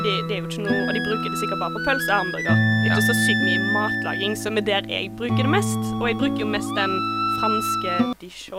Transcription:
Already playing: E3 E6
0.66 B3 G#6
0.73 A6
0.79 G#6
1.12 E6
1.77 F#6
2.00 G#6
2.37 B6
2.46 A2 A6
3.40 C#4
5.29 A2 C#6
6.21 C#4
6.66 E6
7.99 B3 D6

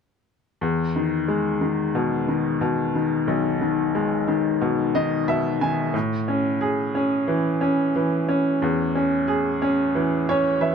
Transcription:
0.61 E2
0.96 D#3
1.28 G#3
1.61 D#3
1.95 B2
2.28 D#3
2.61 B2
2.95 D#3
3.27 B1
3.61 D#3
3.95 G#3
4.28 D#3
4.61 B2
4.95 D#3 D#5
5.28 B2 E5
5.61 D#3 G#5
5.94 A2
6.28 C#4
6.61 G#4
6.95 C#4
7.28 E3
7.61 C#4
7.96 E3
8.29 C#4
8.62 E2
8.95 C#4
9.28 G#4
9.62 C#4
9.95 E3
10.29 C#4 C#5
10.61 E3 E5

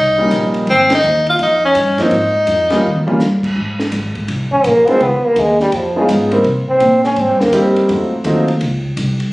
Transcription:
Already playing: C2 D#4
0.18 G3 A#3 C#4 D#4
0.31 A#1, kick, hi-hat pedal, ride
0.54 ride
0.67 G#1 C4, kick, ride
0.90 snare, ride
0.95 D#4
1.03 D#2, hi-hat pedal
1.27 F4, ride
1.39 F2 D#4, kick, ride
1.65 C#4
1.75 G2, kick, hi-hat pedal, ride
1.98 F3 A#3 C4 D#4, muted upright bass stroke, snare, ride
2.02 D#4
2.11 G#2, kick, ride
2.47 F2, kick, hi-hat pedal, ride
2.70 G3 A#3 C#4 F4, snare, ride
2.83 D#2, mid tom
2.96 mid tom
3.07 G3 A#3 C#4 F4, mid tom
3.20 G2, snare, hi-hat pedal
3.43 kick, crash
3.56 G#2, kick
3.80 snare
3.92 G#1, kick, hi-hat pedal, ride
4.15 kick, ride
4.28 C2, kick, ride
4.52 C#4, kick
4.64 A#1 A#3, kick, hi-hat pedal, ride
4.87 G#3 B3 C4 C#4 D#4 F4, muted upright bass stroke, ride
5.00 C#2 B3, kick, ride
5.23 A#3, muted upright bass stroke
5.36 D#2 G#3, kick, hi-hat pedal, ride
5.60 G3, snare
5.72 F2 F3, kick, ride
5.96 C#3 G#3 B3 C#4 D#4 F4
6.08 G#2, kick, hi-hat pedal, ride
6.31 G3 A#3 C4 D#4 A#4, ride
6.44 C3, kick, ride
6.68 C4, muted upright bass stroke
6.80 A#2, kick, hi-hat pedal, ride
7.04 C#4, snare
7.16 G#2 C4, kick, ride
7.28 G2
7.40 D#2 A#3, snare
7.53 G2 G3 A#3 C4 D#4 G4, kick, hi-hat pedal, ride
7.76 ride
7.89 F2 F#3 A3 C4 D#4 F4, kick, ride
8.11 muted upright bass stroke
8.24 D#2 F#3 A3 C4 D#4 F4, kick, hi-hat pedal, ride
8.48 ride
8.61 C#2, kick, ride
8.97 C2, kick, hi-hat pedal, ride
9.20 ride

